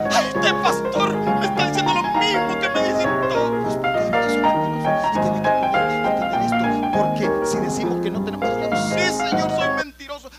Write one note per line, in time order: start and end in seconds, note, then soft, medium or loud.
0.05 0.22 D#3 soft
0.05 0.22 G#3 soft
0.05 0.23 C4 soft
0.05 0.25 C#5 medium
0.24 0.36 C5 medium
0.35 0.61 C#2 medium
0.35 0.61 C#3 medium
0.35 0.54 F4 medium
0.35 0.54 G#4 medium
0.35 0.51 C#5 medium
0.52 0.65 C#5 medium
0.65 0.82 F3 soft
0.65 0.82 G#3 soft
0.65 0.83 C#4 soft
0.65 0.85 A#4 medium
0.85 0.96 C5 medium
0.95 1.21 G#1 medium
0.95 1.21 G#2 medium
0.95 1.15 A#4 medium
1.14 1.25 G#4 medium
1.26 1.50 C#2 medium
1.26 1.50 C#3 medium
1.26 1.44 C#5 medium
1.26 1.44 F5 medium
1.26 1.45 G#5 medium
1.44 1.55 G5 medium
1.56 1.81 D2 medium
1.56 1.81 D3 medium
1.56 1.74 D5 medium
1.56 1.74 F5 medium
1.56 1.75 G#5 medium
1.75 1.86 G5 medium
1.86 2.02 F3 soft
1.86 2.03 G#3 soft
1.86 2.03 B3 soft
1.86 2.05 A#5 loud
2.04 2.15 G#5 loud
2.14 2.41 D#2 medium
2.14 2.41 D#3 medium
2.14 2.33 F5 medium
2.14 2.34 G5 medium
2.14 2.34 A#5 loud
2.34 2.63 A#4 medium
2.34 2.63 C#5 medium
2.34 2.64 F5 medium
2.46 2.62 G3 soft
2.46 2.63 C#4 soft
2.46 2.63 D#4 soft
2.64 2.75 C#5 medium
2.74 2.99 G#2 medium
2.74 3.00 C4 medium
2.74 2.93 G#4 medium
2.74 2.93 C5 medium
2.74 2.92 D#5 medium
2.94 3.05 D#5 medium
3.04 3.29 C3 medium
3.04 3.30 D#4 medium
3.04 3.24 C#5 medium
3.23 3.34 C5 medium
3.34 3.58 A#2 medium
3.34 3.59 C#4 medium
3.34 3.54 A#4 loud
3.53 3.64 G#4 medium
3.64 3.88 C3 medium
3.64 3.89 D#4 medium
3.84 3.95 F5 medium
3.94 4.20 A#1 medium
3.94 4.20 A#2 medium
3.94 4.14 D#5 medium
4.13 4.42 A#4 medium
4.13 4.42 D5 medium
4.13 4.43 F5 loud
4.25 4.41 G#3 soft
4.25 4.42 A#3 soft
4.25 4.42 D4 medium
4.44 4.82 D#5 medium
4.44 4.82 G5 medium
4.44 4.84 A#5 loud
4.54 4.80 D#2 medium
4.54 4.80 D#3 medium
4.85 5.01 G3 soft
4.85 5.02 C#4 soft
4.85 5.02 D#4 soft
4.85 5.03 C#5 medium
4.85 5.03 D#5 medium
4.85 5.04 G5 loud
5.04 5.14 A#5 loud
5.15 5.40 G#1 medium
5.15 5.40 G#2 medium
5.15 5.43 C5 medium
5.15 5.43 D#5 medium
5.15 5.43 G#5 medium
5.44 5.61 G#3 soft
5.44 5.61 C4 soft
5.44 5.62 D#4 soft
5.44 5.62 C5 medium
5.44 5.63 D#5 medium
5.44 5.63 G#5 loud
5.63 5.74 G5 loud
5.74 5.99 D#2 medium
5.74 5.99 D#3 medium
5.74 6.02 G#4 medium
5.74 6.02 C5 medium
5.74 6.04 F5 loud
6.04 6.21 G#3 soft
6.04 6.21 C4 soft
6.04 6.21 D#4 soft
6.04 6.23 C5 medium
6.04 6.23 D#5 medium
6.04 6.23 G5 medium
6.22 6.33 F5 medium
6.33 6.59 A#1 medium
6.33 6.59 A#2 medium
6.33 6.53 G5 medium
6.52 6.63 F5 medium
6.64 6.81 G#3 soft
6.64 6.81 A#3 soft
6.64 6.82 D4 soft
6.64 6.83 G#5 loud
6.83 6.93 G5 medium
6.93 7.19 D#2 medium
6.93 7.19 D#3 medium
6.93 7.10 G#3 soft
6.93 7.10 C4 soft
6.93 7.10 D#4 soft
6.93 7.22 C5 medium
6.93 7.22 D#5 medium
6.93 7.23 G#5 medium
7.23 7.49 D#2 medium
7.23 7.48 D#3 medium
7.23 7.40 G3 soft
7.23 7.40 A#3 soft
7.23 7.41 D#4 soft
7.23 7.41 G4 medium
7.23 7.40 A#4 medium
7.23 7.42 C#5 medium
7.42 7.53 A#4 medium
7.53 7.79 G#1 medium
7.53 7.79 G#2 medium
7.53 8.39 C4 soft
7.53 8.39 D#4 soft
7.53 8.41 G#4 medium
7.82 8.05 F2 medium
7.82 8.06 F3 medium
8.13 8.36 G2 soft
8.13 8.35 G3 medium
8.42 8.65 A#2 medium
8.42 8.64 A#3 soft
8.42 8.61 G#4 medium
8.42 8.61 C5 medium
8.42 8.61 F5 medium
8.61 8.72 D#5 medium
8.72 8.98 G#1 medium
8.72 8.97 G#2 medium
8.72 8.91 F5 medium
8.90 9.19 G#4 medium
8.90 9.19 C5 medium
8.90 9.21 D#5 medium
9.02 9.18 G#3 soft
9.02 9.19 C4 soft
9.02 9.19 D#4 soft
9.20 9.31 F5 medium
9.32 9.57 G#1 medium
9.32 9.58 G#2 medium
9.32 9.50 C5 medium
9.32 9.48 D#5 medium
9.32 9.51 F#5 medium
9.49 9.61 D#5 medium
9.61 9.78 G#3 soft
9.61 9.78 C4 soft
9.61 9.79 D#4 soft
9.61 9.81 C#5 medium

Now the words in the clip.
Ay, este dicen todos. Pues porque de verdad son mentirosos. Y tenés que aprender a entender esto. Porque si decimos que no tenemos, mejor digamos, sí, Señor, soy mentiroso.